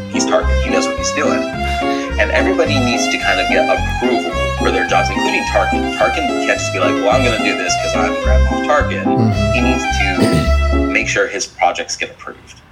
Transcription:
0.00 0.19 G2 medium
0.12 0.28 C4 medium
0.12 0.28 E4 medium
0.12 0.28 G4 medium
0.12 0.27 A#4 medium
0.12 0.31 A#4 medium
0.27 0.41 G#4 medium
0.27 0.42 G#4 medium
0.40 0.58 C2 medium
0.40 0.60 C5 medium
0.45 0.69 C5 medium
0.62 0.69 E5 medium
0.68 0.83 C4 medium
0.68 0.83 E4 soft
0.68 0.84 G4 medium
0.68 0.95 C#5 medium
0.68 0.96 C#5 medium
0.96 1.31 G2 medium
0.96 1.23 C#5 medium
0.96 1.25 C#5 medium
1.24 1.39 C4 medium
1.24 1.39 E4 medium
1.24 1.39 G4 medium
1.24 1.45 E5 medium
1.24 1.52 E5 medium
1.45 1.53 G5 soft
1.53 1.70 C#2 loud
1.53 1.98 F5 medium
1.53 1.84 F5 medium
1.81 1.95 C#4 medium
1.81 1.95 F4 medium
1.81 1.96 G#4 medium
1.81 2.10 C#5 medium
2.02 2.09 C5 soft
2.09 2.43 C#2 medium
2.09 2.48 A#4 medium
2.09 2.36 A#4 medium
2.37 2.51 C#4 medium
2.37 2.52 F4 medium
2.37 2.52 G4 medium
2.37 2.42 C#5 medium
2.37 2.48 E5 medium
2.46 2.55 C#5 medium
2.51 2.65 C5 medium
2.51 2.69 C5 medium
2.65 2.82 G#1 loud
2.65 2.94 E5 medium
2.92 3.07 C4 medium
2.92 3.07 D#4 soft
2.92 3.07 G#4 medium
2.92 3.18 F5 medium
2.92 3.20 F5 medium
3.19 3.54 G1 medium
3.19 3.49 F5 medium
3.19 3.52 F5 medium
3.49 3.63 C4 medium
3.49 3.63 D#4 medium
3.49 3.64 G4 medium
3.49 3.77 G5 medium
3.49 3.78 G5 medium
3.77 3.94 F1 medium
3.77 4.05 G#5 medium
3.77 3.98 G#5 medium
3.97 4.04 G5 medium
4.04 4.18 C4 medium
4.04 4.19 F4 soft
4.04 4.19 G#4 medium
4.04 4.31 F5 medium
4.04 4.26 F5 medium
4.25 4.32 E5 medium
4.31 4.66 C2 medium
4.31 4.61 C#5 medium
4.31 4.58 C#5 medium
4.59 4.74 C4 medium
4.59 4.75 F4 medium
4.59 4.75 G#4 medium
4.59 4.79 G#5 medium
4.59 4.72 G#5 medium
4.73 4.86 G5 medium
4.81 4.88 G#5 medium
4.88 5.05 C2 medium
4.88 5.14 G5 medium
4.88 5.07 G5 medium
5.08 5.16 C6 medium
5.16 5.30 C4 medium
5.16 5.30 E4 soft
5.16 5.31 G4 medium
5.16 5.59 A#5 medium
5.16 5.30 A#5 medium
5.28 5.58 G#5 medium
5.45 5.78 C2 medium
5.56 5.85 G5 medium
5.56 5.87 G5 medium
5.72 5.86 C4 medium
5.72 5.86 E4 medium
5.72 5.87 G4 medium
5.86 6.01 F5 medium
5.86 5.99 F5 medium
6.00 6.17 C#2 medium
6.00 6.16 G5 medium
6.00 6.14 G5 medium
6.13 6.26 F5 medium
6.13 6.30 F5 medium
6.27 6.42 C#4 soft
6.27 6.42 F4 medium
6.27 6.42 G#4 medium
6.27 6.34 E5 medium
6.27 6.81 E5 medium
6.35 6.42 F5 medium
6.41 6.55 E5 medium
6.56 6.89 G#1 medium
6.56 7.10 E5 medium
6.81 6.97 C#4 medium
6.81 6.97 F4 medium
6.81 6.98 G#4 medium
6.81 6.98 C#5 medium
6.96 7.11 C5 medium
7.11 7.28 G#1 loud
7.11 7.63 E5 medium
7.11 7.41 E5 loud
7.38 7.53 C4 medium
7.38 7.53 D#4 medium
7.38 7.53 G#4 medium
7.38 7.65 F5 medium
7.65 8.01 B1 medium
7.65 7.79 F5 loud
7.65 7.81 F5 medium
7.80 7.95 E5 medium
7.80 7.96 E5 medium
7.94 8.09 C4 medium
7.94 8.09 D#4 medium
7.94 8.09 G#4 medium
7.94 8.06 C#5 medium
7.94 8.02 C#5 medium
8.01 8.10 E5 medium
8.07 8.22 C#5 medium
8.07 8.24 C#5 medium
8.21 8.40 C2 loud
8.21 9.01 C5 medium
8.21 9.06 C5 medium
8.50 8.64 C4 medium
8.50 8.65 E4 soft
8.50 8.65 G4 medium
8.80 9.13 G2 medium
9.05 9.19 C4 medium
9.05 9.20 E4 medium
9.05 9.20 G4 medium
9.24 9.33 F5 soft
9.32 9.68 C2 medium
9.32 9.84 E5 medium
9.32 9.60 E5 medium
9.58 9.75 C4 medium
9.58 9.76 E4 medium
9.58 9.86 G#5 medium
9.63 9.76 G4 medium
9.84 10.02 G5 loud
9.84 10.14 G5 medium
9.90 10.06 C2 medium
10.00 10.15 F5 medium
10.14 10.31 C4 medium
10.14 10.31 E4 medium
10.14 10.98 E5 medium
10.14 10.95 E5 medium
10.18 10.31 A#4 medium
10.45 10.78 C#2 medium
10.72 10.86 C#4 medium
10.72 10.86 F4 medium
10.72 10.87 G#4 medium
11.01 11.17 B1 medium

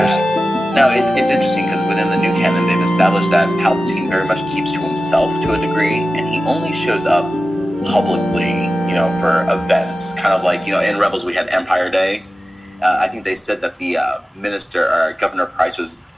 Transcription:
0.00 0.77 E3 medium
0.00 0.55 G3 medium
0.00 0.71 G3 medium
0.00 0.36 E4 medium
0.00 0.17 A4 medium
0.00 0.38 C5 medium
0.00 0.74 A5 loud
0.17 0.48 A4 medium
0.36 0.67 E4 medium
0.36 0.77 E5 medium
0.55 0.75 G3 soft
0.75 2.35 A#2 medium
0.75 4.05 F3 medium
0.75 1.16 D5 medium
0.75 2.35 G5 medium
0.95 1.27 F4 soft
1.14 1.47 D4 medium
1.14 1.56 C5 medium
1.34 2.00 G3 soft
1.55 3.21 A#4 medium
1.75 2.09 F4 soft
1.96 2.30 D4 soft
2.17 2.51 G3 soft
2.37 4.04 A#2 medium
2.37 3.66 C6 medium
2.58 2.92 F4 soft
2.78 3.13 D4 soft
3.00 3.69 G3 soft
3.22 4.10 G4 medium
3.44 3.78 F4 soft
3.65 4.00 D4 soft
3.65 4.07 A#5 medium
3.87 4.09 G3 soft
4.08 5.86 D2 medium
4.08 7.53 E3 medium
4.08 4.89 F#4 soft
4.08 7.28 A5 medium
4.31 4.66 E4 soft
4.53 4.89 D4 soft
4.75 5.48 F#3 soft
4.99 5.46 F#4 medium
5.21 5.58 E4 soft
5.44 5.81 D4 soft
5.44 5.91 A4 medium
5.66 6.04 F#3 soft
5.90 6.28 A2 soft
5.90 6.37 F#4 medium
6.14 6.51 E4 soft
6.36 6.75 D4 soft
6.36 6.85 E4 medium
6.60 7.37 F#3 soft
6.83 7.33 F#4 medium
7.08 7.47 E4 soft
7.32 7.72 D4 soft
7.32 7.79 G4 soft
7.57 7.82 F#3 soft
7.80 10.85 G2 soft
7.80 10.84 F3 medium
7.80 10.83 A#4 medium
7.80 10.86 G5 medium
7.89 10.92 G3 soft
7.95 10.98 A#3 soft
8.03 11.06 D4 soft
8.10 11.13 F4 soft
8.16 11.19 D5 soft

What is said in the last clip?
years. No, it's, it's interesting because within the new canon, they've established that Palpatine very much keeps to himself to a degree, and he only shows up publicly, you know, for events. Kind of like, you know, in Rebels, we had Empire Day. Uh, I think they said that the uh, minister or Governor Pryce was